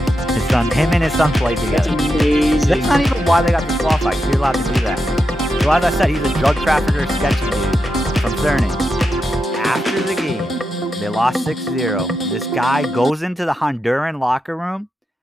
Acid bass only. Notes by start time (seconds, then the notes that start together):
0.07 F3
0.18 F3
0.29 C4
0.39 G4
0.61 F4
1.14 C4
1.24 D#3
1.46 F4
1.78 F3
1.88 F3
1.99 C4
2.10 G4
2.31 F4
2.84 G#3
2.95 D#3
3.16 F4
3.37 D#3
3.48 F3
3.58 F3
3.69 C4
3.80 G4
4.01 F4
4.54 C4
4.65 D#3
4.86 F4
5.18 F3
5.29 F3
5.39 C4
5.50 G4
5.71 F4
6.24 C4
6.35 D#3
6.56 F4
6.88 F3
6.99 F3
7.10 C4
7.20 G4
7.41 F4
7.95 C4
8.05 D#3
8.27 F4
8.58 F3
8.69 F3
8.80 C4
8.90 G4
9.12 F4
9.65 D#3
9.75 F3
9.97 F3
10.29 F3
10.39 F3
10.50 C4
10.61 G4
10.82 F4
11.35 C4
11.46 D#3
11.67 F4
11.99 F3
12.10 F3
12.20 C4
12.31 G4
12.52 F4
13.05 C4